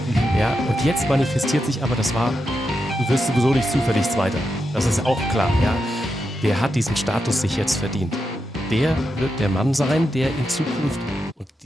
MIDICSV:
0, 0, Header, 1, 4, 480
1, 0, Start_track
1, 0, Key_signature, -2, "minor"
1, 0, Tempo, 419287
1, 1155, Time_signature, 4, 2, 24, 8
1, 12963, End_track
2, 0, Start_track
2, 0, Title_t, "Electric slide guitar"
2, 0, Program_c, 0, 29
2, 185, Note_on_c, 0, 79, 123
2, 1122, Note_off_c, 0, 79, 0
2, 1138, Note_on_c, 0, 77, 103
2, 1379, Note_off_c, 0, 77, 0
2, 1392, Note_on_c, 0, 72, 104
2, 1627, Note_off_c, 0, 72, 0
2, 1647, Note_on_c, 0, 67, 114
2, 1875, Note_off_c, 0, 67, 0
2, 2842, Note_on_c, 0, 84, 106
2, 3071, Note_off_c, 0, 84, 0
2, 3079, Note_on_c, 0, 82, 100
2, 3310, Note_off_c, 0, 82, 0
2, 3313, Note_on_c, 0, 79, 91
2, 3546, Note_off_c, 0, 79, 0
2, 3558, Note_on_c, 0, 77, 110
2, 3788, Note_off_c, 0, 77, 0
2, 3820, Note_on_c, 0, 79, 88
2, 4040, Note_off_c, 0, 79, 0
2, 4072, Note_on_c, 0, 77, 97
2, 4285, Note_off_c, 0, 77, 0
2, 4312, Note_on_c, 0, 77, 105
2, 4758, Note_off_c, 0, 77, 0
2, 5798, Note_on_c, 0, 82, 110
2, 5949, Note_off_c, 0, 82, 0
2, 5956, Note_on_c, 0, 79, 109
2, 6108, Note_off_c, 0, 79, 0
2, 6123, Note_on_c, 0, 77, 86
2, 6272, Note_off_c, 0, 77, 0
2, 6285, Note_on_c, 0, 82, 88
2, 6418, Note_off_c, 0, 82, 0
2, 6432, Note_on_c, 0, 82, 89
2, 6586, Note_off_c, 0, 82, 0
2, 6598, Note_on_c, 0, 82, 99
2, 6904, Note_off_c, 0, 82, 0
2, 12963, End_track
3, 0, Start_track
3, 0, Title_t, "Overdriven electric guitar"
3, 0, Program_c, 1, 29
3, 0, Note_on_c, 1, 43, 67
3, 0, Note_on_c, 1, 50, 76
3, 144, Note_off_c, 1, 43, 0
3, 146, Note_off_c, 1, 50, 0
3, 174, Note_on_c, 1, 43, 92
3, 188, Note_on_c, 1, 50, 92
3, 196, Note_on_c, 1, 55, 108
3, 417, Note_off_c, 1, 50, 0
3, 418, Note_off_c, 1, 43, 0
3, 422, Note_on_c, 1, 46, 95
3, 428, Note_off_c, 1, 55, 0
3, 438, Note_on_c, 1, 53, 104
3, 449, Note_on_c, 1, 58, 99
3, 661, Note_off_c, 1, 46, 0
3, 669, Note_off_c, 1, 53, 0
3, 669, Note_on_c, 1, 50, 77
3, 673, Note_on_c, 1, 43, 60
3, 675, Note_off_c, 1, 58, 0
3, 864, Note_off_c, 1, 50, 0
3, 866, Note_off_c, 1, 43, 0
3, 887, Note_on_c, 1, 48, 89
3, 892, Note_on_c, 1, 55, 96
3, 911, Note_on_c, 1, 60, 91
3, 1134, Note_off_c, 1, 48, 0
3, 1137, Note_off_c, 1, 55, 0
3, 1139, Note_on_c, 1, 43, 98
3, 1145, Note_on_c, 1, 50, 101
3, 1146, Note_off_c, 1, 60, 0
3, 1154, Note_on_c, 1, 55, 105
3, 1380, Note_off_c, 1, 43, 0
3, 1383, Note_off_c, 1, 50, 0
3, 1388, Note_off_c, 1, 55, 0
3, 1401, Note_on_c, 1, 43, 75
3, 1402, Note_on_c, 1, 50, 70
3, 1591, Note_off_c, 1, 43, 0
3, 1591, Note_off_c, 1, 50, 0
3, 1635, Note_on_c, 1, 46, 93
3, 1650, Note_on_c, 1, 53, 103
3, 1659, Note_on_c, 1, 58, 109
3, 1868, Note_off_c, 1, 46, 0
3, 1876, Note_off_c, 1, 53, 0
3, 1880, Note_off_c, 1, 58, 0
3, 1881, Note_on_c, 1, 43, 69
3, 1891, Note_on_c, 1, 50, 80
3, 2070, Note_off_c, 1, 43, 0
3, 2075, Note_off_c, 1, 50, 0
3, 2119, Note_on_c, 1, 43, 103
3, 2137, Note_on_c, 1, 50, 96
3, 2137, Note_on_c, 1, 55, 115
3, 2327, Note_off_c, 1, 50, 0
3, 2331, Note_on_c, 1, 46, 102
3, 2350, Note_off_c, 1, 43, 0
3, 2351, Note_off_c, 1, 55, 0
3, 2355, Note_on_c, 1, 58, 109
3, 2356, Note_on_c, 1, 53, 98
3, 2576, Note_off_c, 1, 46, 0
3, 2580, Note_on_c, 1, 43, 61
3, 2582, Note_on_c, 1, 50, 72
3, 2588, Note_off_c, 1, 53, 0
3, 2588, Note_off_c, 1, 58, 0
3, 2779, Note_off_c, 1, 43, 0
3, 2780, Note_off_c, 1, 50, 0
3, 2821, Note_on_c, 1, 48, 91
3, 2830, Note_on_c, 1, 55, 97
3, 2838, Note_on_c, 1, 60, 100
3, 3061, Note_off_c, 1, 48, 0
3, 3065, Note_off_c, 1, 55, 0
3, 3069, Note_off_c, 1, 60, 0
3, 3069, Note_on_c, 1, 43, 94
3, 3074, Note_on_c, 1, 50, 92
3, 3082, Note_on_c, 1, 55, 97
3, 3291, Note_off_c, 1, 43, 0
3, 3297, Note_off_c, 1, 50, 0
3, 3305, Note_on_c, 1, 43, 67
3, 3311, Note_off_c, 1, 55, 0
3, 3311, Note_on_c, 1, 50, 78
3, 3501, Note_off_c, 1, 43, 0
3, 3504, Note_off_c, 1, 50, 0
3, 3545, Note_on_c, 1, 46, 101
3, 3551, Note_on_c, 1, 53, 115
3, 3566, Note_on_c, 1, 58, 113
3, 3782, Note_off_c, 1, 46, 0
3, 3785, Note_off_c, 1, 53, 0
3, 3792, Note_off_c, 1, 58, 0
3, 3810, Note_on_c, 1, 50, 74
3, 3813, Note_on_c, 1, 43, 71
3, 3994, Note_off_c, 1, 50, 0
3, 3995, Note_off_c, 1, 43, 0
3, 4039, Note_on_c, 1, 43, 107
3, 4044, Note_on_c, 1, 50, 105
3, 4059, Note_on_c, 1, 55, 99
3, 4267, Note_off_c, 1, 50, 0
3, 4268, Note_off_c, 1, 43, 0
3, 4271, Note_on_c, 1, 46, 93
3, 4278, Note_off_c, 1, 55, 0
3, 4288, Note_on_c, 1, 53, 102
3, 4290, Note_on_c, 1, 58, 104
3, 4501, Note_off_c, 1, 46, 0
3, 4505, Note_off_c, 1, 53, 0
3, 4514, Note_off_c, 1, 58, 0
3, 4515, Note_on_c, 1, 46, 99
3, 4519, Note_on_c, 1, 53, 95
3, 4534, Note_on_c, 1, 58, 95
3, 4986, Note_off_c, 1, 46, 0
3, 4986, Note_on_c, 1, 43, 96
3, 4988, Note_off_c, 1, 53, 0
3, 4995, Note_off_c, 1, 58, 0
3, 4996, Note_on_c, 1, 50, 104
3, 5013, Note_on_c, 1, 55, 118
3, 5214, Note_off_c, 1, 43, 0
3, 5217, Note_off_c, 1, 50, 0
3, 5227, Note_on_c, 1, 43, 67
3, 5231, Note_on_c, 1, 50, 79
3, 5235, Note_off_c, 1, 55, 0
3, 5421, Note_off_c, 1, 43, 0
3, 5423, Note_off_c, 1, 50, 0
3, 5466, Note_on_c, 1, 46, 99
3, 5473, Note_on_c, 1, 53, 116
3, 5482, Note_on_c, 1, 58, 106
3, 5701, Note_off_c, 1, 46, 0
3, 5704, Note_off_c, 1, 53, 0
3, 5707, Note_on_c, 1, 43, 70
3, 5709, Note_off_c, 1, 58, 0
3, 5715, Note_on_c, 1, 50, 76
3, 5900, Note_off_c, 1, 43, 0
3, 5904, Note_off_c, 1, 50, 0
3, 5932, Note_on_c, 1, 43, 100
3, 5944, Note_on_c, 1, 50, 98
3, 5949, Note_on_c, 1, 55, 119
3, 6167, Note_off_c, 1, 50, 0
3, 6172, Note_on_c, 1, 46, 89
3, 6173, Note_off_c, 1, 43, 0
3, 6182, Note_off_c, 1, 55, 0
3, 6187, Note_on_c, 1, 53, 104
3, 6198, Note_on_c, 1, 58, 100
3, 6394, Note_off_c, 1, 46, 0
3, 6402, Note_off_c, 1, 53, 0
3, 6408, Note_on_c, 1, 46, 100
3, 6416, Note_on_c, 1, 53, 99
3, 6423, Note_off_c, 1, 58, 0
3, 6436, Note_on_c, 1, 58, 107
3, 6891, Note_off_c, 1, 46, 0
3, 6895, Note_off_c, 1, 53, 0
3, 6904, Note_on_c, 1, 43, 92
3, 6905, Note_off_c, 1, 58, 0
3, 6911, Note_on_c, 1, 50, 97
3, 6921, Note_on_c, 1, 55, 96
3, 7138, Note_off_c, 1, 50, 0
3, 7140, Note_off_c, 1, 43, 0
3, 7148, Note_off_c, 1, 55, 0
3, 7151, Note_on_c, 1, 43, 60
3, 7152, Note_on_c, 1, 50, 70
3, 7342, Note_off_c, 1, 43, 0
3, 7343, Note_off_c, 1, 50, 0
3, 7380, Note_on_c, 1, 46, 91
3, 7396, Note_on_c, 1, 53, 91
3, 7401, Note_on_c, 1, 58, 99
3, 7618, Note_off_c, 1, 46, 0
3, 7624, Note_on_c, 1, 50, 64
3, 7625, Note_off_c, 1, 53, 0
3, 7628, Note_off_c, 1, 58, 0
3, 7631, Note_on_c, 1, 43, 67
3, 7819, Note_off_c, 1, 50, 0
3, 7822, Note_off_c, 1, 43, 0
3, 7871, Note_on_c, 1, 43, 95
3, 7881, Note_on_c, 1, 50, 94
3, 7883, Note_on_c, 1, 55, 102
3, 8095, Note_off_c, 1, 50, 0
3, 8099, Note_on_c, 1, 46, 86
3, 8103, Note_off_c, 1, 43, 0
3, 8109, Note_off_c, 1, 55, 0
3, 8113, Note_on_c, 1, 53, 99
3, 8120, Note_on_c, 1, 58, 92
3, 8337, Note_off_c, 1, 46, 0
3, 8344, Note_off_c, 1, 53, 0
3, 8348, Note_off_c, 1, 58, 0
3, 8366, Note_on_c, 1, 43, 65
3, 8367, Note_on_c, 1, 50, 71
3, 8550, Note_off_c, 1, 43, 0
3, 8551, Note_off_c, 1, 50, 0
3, 8594, Note_on_c, 1, 48, 89
3, 8613, Note_on_c, 1, 55, 81
3, 8620, Note_on_c, 1, 60, 88
3, 8825, Note_off_c, 1, 48, 0
3, 8826, Note_on_c, 1, 43, 88
3, 8835, Note_off_c, 1, 55, 0
3, 8835, Note_on_c, 1, 50, 87
3, 8838, Note_off_c, 1, 60, 0
3, 8848, Note_on_c, 1, 55, 107
3, 9051, Note_off_c, 1, 43, 0
3, 9061, Note_off_c, 1, 50, 0
3, 9065, Note_on_c, 1, 43, 63
3, 9072, Note_off_c, 1, 55, 0
3, 9075, Note_on_c, 1, 50, 66
3, 9260, Note_off_c, 1, 43, 0
3, 9265, Note_off_c, 1, 50, 0
3, 9293, Note_on_c, 1, 46, 90
3, 9311, Note_on_c, 1, 53, 104
3, 9312, Note_on_c, 1, 58, 103
3, 9535, Note_off_c, 1, 46, 0
3, 9544, Note_off_c, 1, 53, 0
3, 9544, Note_off_c, 1, 58, 0
3, 9546, Note_on_c, 1, 43, 60
3, 9552, Note_on_c, 1, 50, 73
3, 9741, Note_off_c, 1, 43, 0
3, 9744, Note_off_c, 1, 50, 0
3, 9786, Note_on_c, 1, 43, 94
3, 9797, Note_on_c, 1, 50, 89
3, 9806, Note_on_c, 1, 55, 105
3, 10022, Note_off_c, 1, 43, 0
3, 10024, Note_off_c, 1, 50, 0
3, 10028, Note_on_c, 1, 46, 93
3, 10030, Note_off_c, 1, 55, 0
3, 10035, Note_on_c, 1, 53, 99
3, 10042, Note_on_c, 1, 58, 105
3, 10263, Note_off_c, 1, 46, 0
3, 10266, Note_off_c, 1, 53, 0
3, 10269, Note_on_c, 1, 43, 57
3, 10270, Note_off_c, 1, 58, 0
3, 10276, Note_on_c, 1, 50, 70
3, 10462, Note_off_c, 1, 43, 0
3, 10466, Note_off_c, 1, 50, 0
3, 10496, Note_on_c, 1, 48, 92
3, 10508, Note_on_c, 1, 55, 93
3, 10517, Note_on_c, 1, 60, 89
3, 10737, Note_off_c, 1, 48, 0
3, 10743, Note_off_c, 1, 55, 0
3, 10747, Note_off_c, 1, 60, 0
3, 10750, Note_on_c, 1, 50, 88
3, 10752, Note_on_c, 1, 43, 90
3, 10763, Note_on_c, 1, 55, 93
3, 10978, Note_off_c, 1, 43, 0
3, 10984, Note_off_c, 1, 50, 0
3, 10990, Note_off_c, 1, 55, 0
3, 10992, Note_on_c, 1, 43, 63
3, 10999, Note_on_c, 1, 50, 69
3, 11184, Note_off_c, 1, 43, 0
3, 11187, Note_off_c, 1, 50, 0
3, 11221, Note_on_c, 1, 46, 94
3, 11232, Note_on_c, 1, 53, 104
3, 11240, Note_on_c, 1, 58, 107
3, 11459, Note_off_c, 1, 46, 0
3, 11465, Note_off_c, 1, 53, 0
3, 11469, Note_off_c, 1, 58, 0
3, 11469, Note_on_c, 1, 43, 70
3, 11475, Note_on_c, 1, 50, 73
3, 11662, Note_off_c, 1, 43, 0
3, 11665, Note_off_c, 1, 50, 0
3, 11705, Note_on_c, 1, 43, 91
3, 11721, Note_on_c, 1, 50, 99
3, 11726, Note_on_c, 1, 55, 106
3, 11939, Note_off_c, 1, 50, 0
3, 11941, Note_off_c, 1, 43, 0
3, 11943, Note_on_c, 1, 46, 88
3, 11950, Note_off_c, 1, 55, 0
3, 11955, Note_on_c, 1, 53, 92
3, 11965, Note_on_c, 1, 58, 102
3, 12180, Note_off_c, 1, 46, 0
3, 12186, Note_off_c, 1, 53, 0
3, 12191, Note_off_c, 1, 58, 0
3, 12197, Note_on_c, 1, 46, 93
3, 12208, Note_on_c, 1, 53, 93
3, 12221, Note_on_c, 1, 58, 104
3, 12667, Note_off_c, 1, 46, 0
3, 12669, Note_on_c, 1, 43, 84
3, 12672, Note_off_c, 1, 53, 0
3, 12679, Note_off_c, 1, 58, 0
3, 12682, Note_on_c, 1, 50, 92
3, 12692, Note_on_c, 1, 55, 96
3, 12903, Note_off_c, 1, 43, 0
3, 12903, Note_off_c, 1, 50, 0
3, 12914, Note_off_c, 1, 55, 0
3, 12915, Note_on_c, 1, 43, 64
3, 12917, Note_on_c, 1, 50, 69
3, 12963, Note_off_c, 1, 43, 0
3, 12963, Note_off_c, 1, 50, 0
3, 12963, End_track
4, 0, Start_track
4, 0, Title_t, "Drums"
4, 201, Note_on_c, 9, 36, 103
4, 202, Note_on_c, 9, 46, 74
4, 315, Note_off_c, 9, 36, 0
4, 317, Note_off_c, 9, 46, 0
4, 440, Note_on_c, 9, 36, 109
4, 448, Note_on_c, 9, 46, 57
4, 555, Note_off_c, 9, 36, 0
4, 563, Note_off_c, 9, 46, 0
4, 668, Note_on_c, 9, 46, 76
4, 672, Note_on_c, 9, 38, 105
4, 782, Note_off_c, 9, 46, 0
4, 787, Note_off_c, 9, 38, 0
4, 922, Note_on_c, 9, 36, 108
4, 927, Note_on_c, 9, 46, 59
4, 1036, Note_off_c, 9, 36, 0
4, 1042, Note_off_c, 9, 46, 0
4, 1157, Note_on_c, 9, 46, 79
4, 1161, Note_on_c, 9, 36, 111
4, 1272, Note_off_c, 9, 46, 0
4, 1275, Note_off_c, 9, 36, 0
4, 1401, Note_on_c, 9, 46, 59
4, 1515, Note_off_c, 9, 46, 0
4, 1638, Note_on_c, 9, 46, 88
4, 1643, Note_on_c, 9, 38, 121
4, 1753, Note_off_c, 9, 46, 0
4, 1757, Note_off_c, 9, 38, 0
4, 1872, Note_on_c, 9, 46, 65
4, 1986, Note_off_c, 9, 46, 0
4, 2118, Note_on_c, 9, 46, 85
4, 2122, Note_on_c, 9, 36, 102
4, 2232, Note_off_c, 9, 46, 0
4, 2236, Note_off_c, 9, 36, 0
4, 2351, Note_on_c, 9, 46, 66
4, 2359, Note_on_c, 9, 36, 110
4, 2465, Note_off_c, 9, 46, 0
4, 2473, Note_off_c, 9, 36, 0
4, 2590, Note_on_c, 9, 46, 85
4, 2595, Note_on_c, 9, 38, 111
4, 2705, Note_off_c, 9, 46, 0
4, 2709, Note_off_c, 9, 38, 0
4, 2831, Note_on_c, 9, 46, 66
4, 2842, Note_on_c, 9, 36, 109
4, 2945, Note_off_c, 9, 46, 0
4, 2956, Note_off_c, 9, 36, 0
4, 3070, Note_on_c, 9, 46, 90
4, 3081, Note_on_c, 9, 36, 118
4, 3184, Note_off_c, 9, 46, 0
4, 3195, Note_off_c, 9, 36, 0
4, 3307, Note_on_c, 9, 46, 61
4, 3421, Note_off_c, 9, 46, 0
4, 3546, Note_on_c, 9, 46, 93
4, 3551, Note_on_c, 9, 38, 121
4, 3661, Note_off_c, 9, 46, 0
4, 3666, Note_off_c, 9, 38, 0
4, 3792, Note_on_c, 9, 46, 63
4, 3907, Note_off_c, 9, 46, 0
4, 4042, Note_on_c, 9, 36, 101
4, 4045, Note_on_c, 9, 46, 82
4, 4156, Note_off_c, 9, 36, 0
4, 4160, Note_off_c, 9, 46, 0
4, 4281, Note_on_c, 9, 36, 112
4, 4283, Note_on_c, 9, 46, 59
4, 4396, Note_off_c, 9, 36, 0
4, 4397, Note_off_c, 9, 46, 0
4, 4519, Note_on_c, 9, 46, 80
4, 4523, Note_on_c, 9, 38, 118
4, 4633, Note_off_c, 9, 46, 0
4, 4638, Note_off_c, 9, 38, 0
4, 4756, Note_on_c, 9, 46, 62
4, 4871, Note_off_c, 9, 46, 0
4, 4987, Note_on_c, 9, 46, 80
4, 4995, Note_on_c, 9, 36, 113
4, 5102, Note_off_c, 9, 46, 0
4, 5109, Note_off_c, 9, 36, 0
4, 5226, Note_on_c, 9, 46, 57
4, 5341, Note_off_c, 9, 46, 0
4, 5474, Note_on_c, 9, 46, 90
4, 5478, Note_on_c, 9, 38, 120
4, 5588, Note_off_c, 9, 46, 0
4, 5593, Note_off_c, 9, 38, 0
4, 5717, Note_on_c, 9, 46, 60
4, 5832, Note_off_c, 9, 46, 0
4, 5957, Note_on_c, 9, 36, 109
4, 5962, Note_on_c, 9, 46, 84
4, 6072, Note_off_c, 9, 36, 0
4, 6077, Note_off_c, 9, 46, 0
4, 6196, Note_on_c, 9, 36, 106
4, 6199, Note_on_c, 9, 46, 61
4, 6310, Note_off_c, 9, 36, 0
4, 6314, Note_off_c, 9, 46, 0
4, 6437, Note_on_c, 9, 46, 81
4, 6442, Note_on_c, 9, 38, 113
4, 6551, Note_off_c, 9, 46, 0
4, 6556, Note_off_c, 9, 38, 0
4, 6676, Note_on_c, 9, 46, 70
4, 6791, Note_off_c, 9, 46, 0
4, 6907, Note_on_c, 9, 49, 115
4, 6915, Note_on_c, 9, 36, 117
4, 7021, Note_off_c, 9, 49, 0
4, 7029, Note_off_c, 9, 36, 0
4, 7389, Note_on_c, 9, 46, 61
4, 7394, Note_on_c, 9, 38, 107
4, 7504, Note_off_c, 9, 46, 0
4, 7508, Note_off_c, 9, 38, 0
4, 7879, Note_on_c, 9, 36, 114
4, 7880, Note_on_c, 9, 46, 52
4, 7993, Note_off_c, 9, 36, 0
4, 7994, Note_off_c, 9, 46, 0
4, 8351, Note_on_c, 9, 46, 53
4, 8355, Note_on_c, 9, 38, 101
4, 8465, Note_off_c, 9, 46, 0
4, 8470, Note_off_c, 9, 38, 0
4, 8593, Note_on_c, 9, 36, 78
4, 8707, Note_off_c, 9, 36, 0
4, 8830, Note_on_c, 9, 46, 55
4, 8832, Note_on_c, 9, 36, 115
4, 8945, Note_off_c, 9, 46, 0
4, 8946, Note_off_c, 9, 36, 0
4, 9300, Note_on_c, 9, 46, 59
4, 9305, Note_on_c, 9, 38, 119
4, 9415, Note_off_c, 9, 46, 0
4, 9419, Note_off_c, 9, 38, 0
4, 9781, Note_on_c, 9, 46, 60
4, 9790, Note_on_c, 9, 36, 116
4, 9896, Note_off_c, 9, 46, 0
4, 9904, Note_off_c, 9, 36, 0
4, 10272, Note_on_c, 9, 46, 59
4, 10276, Note_on_c, 9, 38, 105
4, 10386, Note_off_c, 9, 46, 0
4, 10391, Note_off_c, 9, 38, 0
4, 10514, Note_on_c, 9, 36, 84
4, 10628, Note_off_c, 9, 36, 0
4, 10742, Note_on_c, 9, 46, 62
4, 10752, Note_on_c, 9, 36, 116
4, 10857, Note_off_c, 9, 46, 0
4, 10867, Note_off_c, 9, 36, 0
4, 11235, Note_on_c, 9, 46, 61
4, 11240, Note_on_c, 9, 38, 108
4, 11350, Note_off_c, 9, 46, 0
4, 11354, Note_off_c, 9, 38, 0
4, 11714, Note_on_c, 9, 46, 61
4, 11720, Note_on_c, 9, 36, 108
4, 11829, Note_off_c, 9, 46, 0
4, 11835, Note_off_c, 9, 36, 0
4, 12206, Note_on_c, 9, 46, 56
4, 12210, Note_on_c, 9, 38, 107
4, 12320, Note_off_c, 9, 46, 0
4, 12325, Note_off_c, 9, 38, 0
4, 12446, Note_on_c, 9, 36, 80
4, 12561, Note_off_c, 9, 36, 0
4, 12690, Note_on_c, 9, 46, 56
4, 12691, Note_on_c, 9, 36, 111
4, 12805, Note_off_c, 9, 46, 0
4, 12806, Note_off_c, 9, 36, 0
4, 12963, End_track
0, 0, End_of_file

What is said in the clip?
Mhm. Ja, und jetzt manifestiert sich aber, das war du wirst sowieso nicht zufällig Zweiter. Das ist auch klar, ja. Der hat diesen Status sich jetzt verdient. Der wird der Mann sein, der in Zukunft und